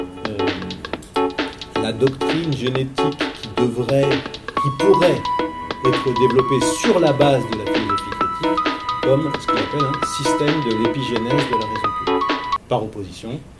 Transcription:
0.03 analog synth bass F#2
0.25 kick, cross-stick, open hi-hat
0.39 analog synth bass D#2, tine electric piano C#4 F#4 A4, closed hi-hat
0.48 snare
0.62 cross-stick, closed hi-hat
0.70 open hi-hat
0.85 cross-stick, closed hi-hat
0.93 analog synth bass D#2, kick
1.16 tine electric piano C#4 F#4 A4, open hi-hat
1.30 closed hi-hat
1.39 snare
1.53 closed hi-hat
1.61 open hi-hat
1.76 tine electric piano C#4 F#4 A4, kick, closed hi-hat
1.84 analog synth bass F#2
2.07 kick, cross-stick, open hi-hat
2.21 analog synth bass D#2, tine electric piano C#4 F#4 A4, closed hi-hat
2.30 snare
2.44 closed hi-hat
2.52 open hi-hat
2.67 cross-stick, closed hi-hat
2.75 analog synth bass D#2, kick
2.98 tine electric piano C#4 F#4 A4, open hi-hat
3.12 closed hi-hat
3.21 snare
3.35 closed hi-hat
3.43 open hi-hat
3.58 tine electric piano C#4 F#4 A4, kick, closed hi-hat
3.89 kick, cross-stick, open hi-hat
4.03 tine electric piano C#4 F#4 A4, closed hi-hat
4.12 snare
4.26 kick, cross-stick, closed hi-hat
4.34 analog synth bass A1, open hi-hat
4.48 cross-stick, closed hi-hat
4.57 analog synth bass C#2, analog synth pad B5, synth bell C#6, kick
4.80 tine electric piano D#4 E4 B4, open hi-hat
4.93 synth bell B5, closed hi-hat
5.02 snare
5.16 closed hi-hat
5.25 synth bell B5, open hi-hat
5.39 tine electric piano D#4 E4 B4, kick, closed hi-hat
5.48 analog synth bass E2
5.71 kick, cross-stick, open hi-hat
5.85 analog synth bass C#2, tine electric piano D#4 E4 B4, synth bell C#6, closed hi-hat
5.93 snare
6.07 closed hi-hat
6.16 synth bell B5, open hi-hat
6.30 cross-stick, closed hi-hat
6.39 analog synth bass C#2, synth bell C#6, kick
6.62 tine electric piano D#4 E4 B4, open hi-hat
6.76 closed hi-hat
6.84 snare
6.98 closed hi-hat
7.07 open hi-hat
7.21 tine electric piano D#4 E4 B4, kick, closed hi-hat
7.30 analog synth bass E2
7.52 kick, cross-stick, open hi-hat
7.67 analog synth bass C#2, tine electric piano D#4 E4 B4, closed hi-hat
7.75 snare
7.89 synth bell E6, cross-stick, closed hi-hat
7.98 open hi-hat
8.12 cross-stick, closed hi-hat
8.21 analog synth bass C#2, synth bell E6, kick
8.43 tine electric piano D#4 E4 B4, open hi-hat
8.57 synth bell D#6, closed hi-hat
8.66 snare
8.80 closed hi-hat
8.89 synth bell D#6, open hi-hat
9.03 tine electric piano D#4 E4 B4, kick, closed hi-hat
9.12 analog synth bass E2
9.34 kick, cross-stick, open hi-hat
9.48 analog synth bass C#2, tine electric piano D#4 E4 B4, synth bell E6, closed hi-hat
9.57 snare
9.71 closed hi-hat
9.80 synth bell D#6, open hi-hat
9.94 cross-stick, closed hi-hat
10.02 analog synth bass C#2, synth bell E6, kick
10.25 tine electric piano D#4 E4 B4, open hi-hat
10.39 closed hi-hat
10.48 snare
10.62 closed hi-hat
10.71 open hi-hat
10.85 tine electric piano D#4 E4 B4, kick, closed hi-hat
11.16 kick, cross-stick, open hi-hat
11.30 tine electric piano D#4 E4 B4, closed hi-hat
11.39 snare
11.53 synth bell B5, kick, cross-stick, closed hi-hat
11.61 analog synth bass D#2, open hi-hat
11.76 cross-stick, closed hi-hat
11.84 analog synth bass D#2, synth bell D#6, kick
12.07 tine electric piano C#4 F#4 A4, open hi-hat
12.21 synth bell C#6, closed hi-hat
12.30 snare
12.44 closed hi-hat
12.52 synth bell C#6, open hi-hat

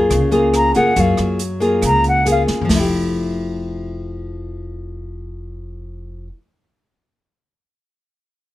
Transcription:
Already playing: upright bass F#2, nylon-string guitar A#3 F4 G#4
0.10 upright bass C#2, nylon-string guitar C#3, kick, cross-stick, closed hi-hat
0.31 nylon-string guitar A#3 F4 G#4, closed hi-hat
0.54 flute A#5, cross-stick, closed hi-hat
0.75 upright bass F#2, nylon-string guitar A#3 F4 G#4, flute F#5, closed hi-hat
0.96 upright bass F#2, nylon-string guitar F#3 A#3 F4 G#4, kick, closed hi-hat
1.00 flute F5
1.17 upright bass F#2, cross-stick, closed hi-hat
1.39 closed hi-hat
1.60 nylon-string guitar A#3 F4 G#4, closed hi-hat
1.82 upright bass C#2, nylon-string guitar C#3, kick, cross-stick, closed hi-hat
1.86 flute A#5
2.04 closed hi-hat
2.08 flute F#5
2.25 nylon-string guitar A#3 F4 G#4, closed hi-hat
2.31 flute F5
2.48 upright bass F#2, snare
2.62 nylon-string guitar F3, floor tom
2.69 upright bass F1, nylon-string guitar A3, kick, snare, open hi-hat
2.75 nylon-string guitar E4
2.80 nylon-string guitar G4

